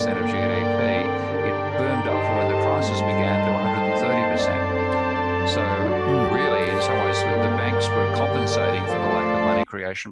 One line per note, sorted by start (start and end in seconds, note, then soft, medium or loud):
0.00 0.90 G2 soft
0.00 2.07 G2 soft
0.00 2.09 G2 soft
0.00 0.14 D3 soft
0.00 0.54 A#3 soft
0.00 0.94 A#3 medium
0.00 0.27 D4 soft
0.00 0.51 D4 soft
0.00 3.10 G4 soft
0.00 0.14 A#4 soft
0.00 1.30 A#4 soft
0.00 2.08 A#4 soft
0.00 1.58 A#4 soft
0.00 0.13 D5 soft
0.00 1.30 D5 soft
0.00 2.07 D5 soft
0.00 0.14 G5 soft
0.00 1.29 G5 soft
0.14 0.54 D3 soft
0.14 0.53 A#4 soft
0.14 0.53 D5 soft
0.14 0.55 G5 soft
0.28 1.84 D4 soft
0.54 0.93 D3 soft
0.54 2.14 A#3 soft
0.54 0.93 A#4 soft
0.54 0.94 A#4 soft
0.54 0.93 D5 soft
0.54 0.94 G5 soft
0.82 1.32 D3 soft
0.93 1.33 D3 soft
0.93 1.33 C4 medium
0.93 1.33 A4 soft
0.93 1.32 A#4 soft
0.93 1.32 D5 soft
0.93 1.33 G5 soft
1.07 1.51 D#3 soft
1.33 2.14 D3 soft
1.33 1.72 D3 soft
1.33 2.11 D4 medium
1.33 1.71 G4 soft
1.33 1.72 A#4 soft
1.33 2.10 A#4 soft
1.33 1.71 D5 soft
1.33 2.10 D5 soft
1.33 2.09 G5 soft
1.33 1.72 G5 soft
1.59 2.14 A#4 soft
1.71 2.10 D3 soft
1.71 2.10 A#4 soft
1.71 2.11 A#4 soft
1.71 2.09 D5 soft
1.71 2.10 G5 soft
1.85 2.14 D4 soft
2.10 4.41 G2 soft
2.10 4.34 G2 soft
2.10 2.48 D#3 soft
2.10 2.86 D#4 medium
2.10 2.86 G4 soft
2.10 6.59 A4 soft
2.10 2.49 A4 soft
2.10 2.47 C5 soft
2.10 2.85 C5 soft
2.10 4.34 D#5 soft
2.10 2.85 D#5 soft
2.10 2.48 A5 soft
2.10 2.86 A5 soft
2.36 3.86 C5 soft
2.48 2.85 D#3 soft
2.48 2.86 A4 soft
2.48 2.86 C5 soft
2.48 2.86 A5 soft
2.61 4.11 D#4 soft
2.85 3.24 D#3 soft
2.85 4.00 G3 medium
2.85 3.36 A3 soft
2.85 3.24 A4 soft
2.85 4.35 C5 soft
2.85 3.24 C5 soft
2.85 4.35 D#5 soft
2.85 4.35 A5 soft
2.85 3.25 A5 soft
3.12 3.62 G3 soft
3.24 3.62 D#3 soft
3.24 3.62 A4 soft
3.24 3.63 A#4 soft
3.24 3.62 C5 soft
3.24 3.62 A5 soft
3.37 3.80 A3 soft
3.63 4.00 D#3 soft
3.63 4.41 G3 soft
3.63 4.00 A4 soft
3.63 5.89 C5 medium
3.63 4.00 C5 soft
3.63 3.99 A5 soft
3.87 6.66 C5 soft
4.00 4.37 D#3 soft
4.00 4.37 A#3 medium
4.00 4.37 A4 soft
4.00 4.37 C5 soft
4.00 4.37 A5 soft
4.12 4.41 D#4 soft
4.37 6.66 F#2 soft
4.37 6.59 F#2 soft
4.37 4.75 D3 soft
4.37 5.52 C4 medium
4.37 4.75 A4 soft
4.37 5.86 D5 medium
4.37 4.75 D5 soft
4.37 8.71 D5 medium
4.37 5.86 A5 medium
4.37 4.75 A5 soft
4.63 6.12 D5 soft
4.76 5.12 D3 soft
4.76 5.13 A4 soft
4.76 5.13 D5 soft
4.76 5.13 A5 soft
4.88 6.36 D4 soft
5.13 5.50 D3 soft
5.13 6.66 A3 soft
5.13 5.52 A4 soft
5.13 5.51 D5 soft
5.13 5.51 A5 soft
5.39 5.88 F#3 soft
5.51 5.89 D3 soft
5.51 5.88 D4 medium
5.51 5.89 A4 soft
5.51 5.88 D5 soft
5.51 5.88 A5 soft
5.64 6.07 G3 soft
5.88 6.25 D3 soft
5.88 6.66 F#3 soft
5.88 6.26 F#4 medium
5.88 6.26 A4 soft
5.88 6.25 D5 soft
5.88 6.61 D5 medium
5.88 6.62 D5 medium
5.88 6.25 A5 soft
5.88 6.62 A5 soft
6.13 6.86 D5 soft
6.25 6.62 D3 soft
6.25 6.44 G4 medium
6.25 6.62 A4 soft
6.25 6.61 D5 soft
6.25 6.61 A5 soft
6.37 7.10 D4 soft
6.44 6.63 A4 medium
6.61 8.91 G2 medium
6.61 8.89 G2 medium
6.61 6.99 D3 soft
6.61 7.37 G4 medium
6.61 6.98 A#4 soft
6.61 8.71 A#4 soft
6.61 6.99 C5 medium
6.61 6.97 D5 soft
6.61 7.37 D5 soft
6.61 6.98 G5 soft
6.61 7.36 G5 medium
6.97 7.37 D3 soft
6.97 7.36 A#4 soft
6.97 8.14 A#4 medium
6.97 7.36 D5 soft
6.97 7.36 G5 soft
7.12 8.62 D4 soft
7.36 7.74 D3 soft
7.36 8.91 G3 soft
7.36 8.51 A#3 medium
7.36 7.74 A#4 medium
7.36 7.72 D5 medium
7.36 8.87 D5 medium
7.36 8.86 G5 medium
7.36 7.75 G5 soft
7.62 8.13 D3 soft
7.73 8.13 D3 soft
7.73 8.13 A#4 medium
7.73 8.12 D5 soft
7.73 8.13 G5 soft
7.88 8.31 D#3 soft
8.12 8.51 D3 soft
8.12 8.92 D3 soft
8.12 8.51 G4 medium
8.12 8.50 A#4 soft
8.12 8.50 D5 soft
8.12 8.51 G5 soft
8.38 9.11 D5 soft
8.51 8.88 D3 soft
8.51 8.87 A#4 soft
8.51 8.89 A#4 medium
8.51 8.87 D5 soft
8.51 8.89 G5 medium
8.63 9.36 D4 soft
8.87 9.63 F2 medium
8.87 9.63 F3 medium
8.87 9.63 A3 medium
8.87 9.61 A4 medium
8.87 9.63 A4 medium
8.87 9.63 D5 soft
8.87 9.63 D5 medium
8.87 9.63 F5 medium
8.87 9.63 F5 soft
8.87 9.63 A5 medium
9.13 9.63 D5 soft
9.37 9.63 D4 soft